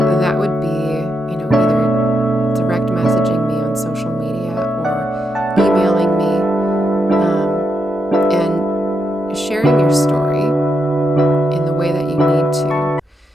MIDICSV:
0, 0, Header, 1, 2, 480
1, 0, Start_track
1, 0, Key_signature, 2, "major"
1, 0, Tempo, 1016949
1, 715, Time_signature, 4, 2, 24, 8
1, 6134, End_track
2, 0, Start_track
2, 0, Title_t, "Synth keys"
2, 0, Program_c, 0, 88
2, 0, Control_c, 0, 64, 127
2, 0, Note_on_c, 0, 50, 83
2, 0, Note_on_c, 0, 57, 72
2, 0, Note_on_c, 0, 66, 73
2, 0, Note_on_c, 0, 73, 76
2, 0, Note_on_c, 0, 78, 93
2, 2, Note_off_c, 0, 73, 0
2, 2, Note_on_c, 0, 73, 73
2, 5, Note_on_c, 0, 76, 86
2, 460, Note_off_c, 0, 50, 0
2, 462, Note_off_c, 0, 57, 0
2, 464, Note_off_c, 0, 66, 0
2, 466, Note_off_c, 0, 73, 0
2, 467, Note_off_c, 0, 76, 0
2, 710, Note_on_c, 0, 47, 116
2, 714, Note_on_c, 0, 57, 105
2, 718, Note_on_c, 0, 62, 103
2, 721, Note_on_c, 0, 73, 103
2, 722, Control_c, 0, 64, 0
2, 724, Note_off_c, 0, 78, 0
2, 725, Note_on_c, 0, 76, 127
2, 800, Control_c, 0, 64, 127
2, 1180, Note_off_c, 0, 47, 0
2, 1182, Note_off_c, 0, 57, 0
2, 1184, Note_off_c, 0, 62, 0
2, 1185, Note_off_c, 0, 73, 0
2, 1187, Note_off_c, 0, 76, 0
2, 1430, Note_on_c, 0, 47, 86
2, 1433, Note_on_c, 0, 57, 77
2, 1437, Note_on_c, 0, 62, 73
2, 1441, Note_on_c, 0, 73, 79
2, 1444, Note_on_c, 0, 76, 96
2, 1749, Note_off_c, 0, 47, 0
2, 1751, Note_off_c, 0, 57, 0
2, 1753, Note_off_c, 0, 62, 0
2, 1754, Note_off_c, 0, 73, 0
2, 1756, Note_off_c, 0, 76, 0
2, 2157, Note_on_c, 0, 76, 72
2, 2160, Note_on_c, 0, 73, 64
2, 2279, Note_off_c, 0, 76, 0
2, 2281, Note_off_c, 0, 73, 0
2, 2287, Note_on_c, 0, 78, 73
2, 2290, Note_on_c, 0, 74, 66
2, 2514, Note_off_c, 0, 78, 0
2, 2516, Note_off_c, 0, 74, 0
2, 2526, Note_on_c, 0, 81, 73
2, 2529, Note_on_c, 0, 78, 61
2, 2629, Note_on_c, 0, 55, 118
2, 2632, Note_on_c, 0, 62, 107
2, 2635, Note_on_c, 0, 65, 107
2, 2638, Note_on_c, 0, 69, 108
2, 2641, Note_on_c, 0, 71, 106
2, 2642, Control_c, 0, 64, 0
2, 2643, Note_on_c, 0, 76, 125
2, 2726, Control_c, 0, 64, 127
2, 2753, Note_off_c, 0, 81, 0
2, 2755, Note_off_c, 0, 78, 0
2, 3099, Note_off_c, 0, 55, 0
2, 3101, Note_off_c, 0, 62, 0
2, 3102, Note_off_c, 0, 65, 0
2, 3104, Note_off_c, 0, 69, 0
2, 3105, Note_off_c, 0, 71, 0
2, 3106, Note_off_c, 0, 76, 0
2, 3349, Note_on_c, 0, 55, 82
2, 3353, Note_on_c, 0, 62, 78
2, 3355, Note_on_c, 0, 65, 73
2, 3358, Note_on_c, 0, 69, 76
2, 3361, Note_on_c, 0, 71, 78
2, 3364, Note_on_c, 0, 76, 95
2, 3669, Note_off_c, 0, 55, 0
2, 3670, Note_off_c, 0, 62, 0
2, 3672, Note_off_c, 0, 65, 0
2, 3673, Note_off_c, 0, 69, 0
2, 3674, Note_off_c, 0, 71, 0
2, 3676, Note_off_c, 0, 76, 0
2, 3830, Note_on_c, 0, 55, 81
2, 3833, Note_on_c, 0, 62, 74
2, 3836, Note_on_c, 0, 65, 74
2, 3838, Note_on_c, 0, 69, 72
2, 3841, Note_on_c, 0, 71, 74
2, 3844, Note_on_c, 0, 76, 93
2, 4300, Note_off_c, 0, 55, 0
2, 4301, Note_off_c, 0, 62, 0
2, 4303, Note_off_c, 0, 65, 0
2, 4304, Note_off_c, 0, 69, 0
2, 4305, Note_off_c, 0, 71, 0
2, 4307, Note_off_c, 0, 76, 0
2, 4548, Note_on_c, 0, 50, 113
2, 4552, Note_on_c, 0, 62, 108
2, 4555, Note_on_c, 0, 66, 108
2, 4559, Note_on_c, 0, 71, 108
2, 4561, Control_c, 0, 64, 0
2, 4563, Note_on_c, 0, 76, 118
2, 4648, Control_c, 0, 64, 127
2, 5019, Note_off_c, 0, 50, 0
2, 5021, Note_off_c, 0, 62, 0
2, 5022, Note_off_c, 0, 66, 0
2, 5024, Note_off_c, 0, 71, 0
2, 5026, Note_off_c, 0, 76, 0
2, 5269, Note_on_c, 0, 50, 84
2, 5272, Note_on_c, 0, 62, 75
2, 5276, Note_on_c, 0, 66, 78
2, 5280, Note_on_c, 0, 71, 80
2, 5283, Note_on_c, 0, 76, 92
2, 5588, Note_off_c, 0, 50, 0
2, 5590, Note_off_c, 0, 62, 0
2, 5592, Note_off_c, 0, 66, 0
2, 5594, Note_off_c, 0, 71, 0
2, 5596, Note_off_c, 0, 76, 0
2, 5749, Note_on_c, 0, 50, 89
2, 5753, Note_on_c, 0, 62, 82
2, 5756, Note_on_c, 0, 66, 81
2, 5760, Note_on_c, 0, 71, 84
2, 5763, Note_on_c, 0, 76, 99
2, 5996, Note_on_c, 0, 85, 69
2, 5999, Note_off_c, 0, 76, 0
2, 5999, Note_on_c, 0, 81, 60
2, 6119, Note_off_c, 0, 85, 0
2, 6121, Note_off_c, 0, 81, 0
2, 6134, Note_off_c, 0, 50, 0
2, 6134, Note_off_c, 0, 62, 0
2, 6134, Note_off_c, 0, 66, 0
2, 6134, Note_off_c, 0, 71, 0
2, 6134, End_track
0, 0, End_of_file